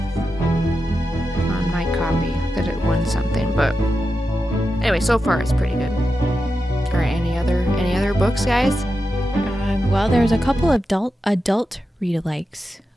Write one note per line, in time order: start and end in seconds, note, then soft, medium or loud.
0.00 0.42 G1 medium
0.00 0.36 B4 soft
0.00 0.37 G5 medium
0.15 0.24 G1 medium
0.15 0.30 G2 medium
0.15 0.24 G2 medium
0.15 0.25 B3 medium
0.15 1.57 E4 soft
0.15 0.31 G4 medium
0.15 1.57 E5 medium
0.39 2.84 E1 medium
0.39 0.49 E1 medium
0.39 0.54 E2 medium
0.39 0.48 E2 medium
0.39 0.55 E3 medium
0.39 0.56 B3 medium
0.39 0.63 E4 medium
0.39 0.56 G#4 medium
0.39 2.79 B4 medium
0.39 2.78 G#5 medium
0.64 0.73 E1 medium
0.64 0.72 E2 medium
0.64 0.79 E2 medium
0.64 0.79 E4 medium
0.64 0.72 E4 soft
0.88 0.97 E1 soft
0.88 0.96 E2 soft
0.88 1.03 E2 medium
0.88 1.04 G#3 medium
0.88 0.97 B3 soft
1.13 1.21 E1 medium
1.13 1.21 E2 medium
1.13 1.28 E2 medium
1.13 1.27 E4 soft
1.13 1.21 E4 soft
1.37 1.45 E1 medium
1.37 1.45 E2 medium
1.37 1.51 E2 medium
1.37 1.52 E3 medium
1.37 1.60 E4 medium
1.62 1.76 E3 medium
1.84 2.00 E2 medium
1.84 2.02 B3 medium
1.84 3.26 C#4 soft
1.84 2.02 G#4 medium
1.84 3.27 C#5 medium
2.09 2.18 E1 medium
2.09 2.17 E2 medium
2.09 2.24 E2 medium
2.09 2.25 E3 medium
2.09 2.32 E4 medium
2.34 2.49 E2 medium
2.58 2.66 E1 soft
2.58 2.73 E2 medium
2.58 2.67 E2 soft
2.58 2.66 B3 soft
2.58 2.73 E4 medium
2.81 5.26 A1 medium
2.81 2.90 A1 soft
2.81 2.97 A2 medium
2.81 2.91 A2 medium
2.81 2.97 A3 medium
2.81 2.98 C#4 soft
2.81 2.99 E4 soft
2.81 3.05 E4 medium
2.81 5.01 C#5 soft
2.81 5.00 A5 soft
3.07 3.15 A1 soft
3.07 3.21 A2 medium
3.07 3.15 A2 soft
3.07 3.15 E4 soft
3.07 3.21 A4 soft
3.31 3.39 A1 soft
3.31 3.39 A2 soft
3.31 3.46 A2 soft
3.31 3.45 C#4 medium
3.31 3.39 C#4 soft
3.55 3.63 A1 soft
3.55 3.63 A2 soft
3.55 3.69 A2 medium
3.55 3.63 E4 soft
3.55 3.69 A4 soft
3.78 3.87 A1 medium
3.78 3.87 A2 medium
3.78 3.94 A2 medium
3.78 3.93 A3 medium
3.78 5.21 C#4 soft
3.78 4.01 E4 medium
3.78 5.21 C#5 soft
4.03 4.17 A3 medium
4.26 4.42 A2 medium
4.26 4.44 C#4 soft
4.26 4.43 E4 soft
4.51 4.60 A1 medium
4.51 4.60 A2 medium
4.51 4.66 A2 medium
4.51 4.66 A3 medium
4.51 4.74 E4 medium
4.75 4.90 A2 soft
5.00 5.08 A1 soft
5.00 5.15 A2 medium
5.00 5.09 A2 soft
5.00 5.08 C#4 soft
5.00 5.15 A4 medium
5.24 7.68 B1 medium
5.24 5.33 B1 medium
5.24 5.39 B2 medium
5.24 5.33 B2 medium
5.24 5.39 B3 medium
5.24 5.46 D4 medium
5.24 5.41 D4 soft
5.24 5.41 F#4 soft
5.24 10.04 B4 soft
5.24 7.62 F#5 soft
5.48 5.57 B1 soft
5.48 5.63 B2 medium
5.48 5.58 B2 soft
5.48 5.56 D4 soft
5.48 5.63 B4 medium
5.48 6.90 D5 soft
5.73 5.81 B1 soft
5.73 5.87 B2 soft
5.73 5.81 B2 soft
5.73 5.81 B3 soft
5.73 5.87 D4 medium
5.97 6.05 B1 soft
5.97 6.12 B2 medium
5.97 6.06 B2 soft
5.97 6.05 D4 soft
5.97 6.11 B4 medium
6.21 6.29 B1 medium
6.21 6.36 B2 medium
6.21 6.30 B2 medium
6.21 6.35 B3 medium
6.21 6.43 D4 medium
6.46 6.60 B3 medium
6.69 6.84 B2 medium
6.69 6.86 D4 soft
6.69 6.86 F#4 soft
6.93 7.01 B1 medium
6.93 7.08 B2 medium
6.93 7.02 B2 medium
6.93 7.09 B3 medium
6.93 7.16 D4 medium
7.17 7.32 B2 medium
7.42 7.50 B1 soft
7.42 7.50 B2 soft
7.42 7.56 B2 medium
7.42 7.50 B3 soft
7.42 7.57 B4 medium
7.66 7.75 G1 medium
7.66 10.10 G1 medium
7.66 7.74 G2 medium
7.66 7.81 G2 medium
7.66 7.81 G3 medium
7.66 7.83 B3 soft
7.66 7.89 D4 medium
7.66 7.83 G4 medium
7.66 10.05 G5 medium
7.90 7.99 G1 soft
7.90 8.04 G2 medium
7.90 7.98 G2 soft
7.90 7.99 D4 soft
7.90 8.05 G4 medium
8.14 8.24 G1 soft
8.14 8.29 G2 medium
8.14 8.22 G2 soft
8.14 8.23 B3 soft
8.14 8.29 B3 medium
8.14 9.56 E5 medium
8.38 8.48 G1 soft
8.38 8.53 G2 medium
8.38 8.47 G2 soft
8.38 8.47 D4 soft
8.38 8.53 G4 medium
8.62 8.72 G1 medium
8.62 8.77 G2 medium
8.62 8.71 G2 medium
8.62 8.78 G3 medium
8.62 8.86 D4 medium
8.86 9.01 G3 medium
9.11 9.26 G2 medium
9.11 9.28 B3 medium
9.11 9.28 G4 medium
9.35 9.44 G1 medium
9.35 9.50 G2 medium
9.35 9.43 G2 medium
9.35 9.50 G3 medium
9.35 9.58 D4 medium
9.61 9.75 G2 medium
9.84 9.92 G1 medium
9.84 9.92 G2 medium
9.84 9.99 G2 medium
9.84 9.92 B3 medium
9.84 9.99 G4 medium
10.08 10.16 E1 medium
10.08 10.76 E1 medium
10.08 10.16 E2 medium
10.08 10.24 E2 medium
10.08 10.23 E3 medium
10.08 10.25 B3 medium
10.08 10.30 E4 medium
10.08 10.25 G#4 medium
10.08 10.76 B4 medium
10.08 10.76 G#5 medium
10.32 10.41 E1 medium
10.32 10.40 E2 medium
10.32 10.47 E2 medium
10.32 10.40 E4 medium
10.32 10.47 E4 medium
10.56 10.64 E1 medium
10.56 10.65 E2 medium
10.56 10.71 E2 medium
10.56 10.71 G#3 medium
10.56 10.64 B3 medium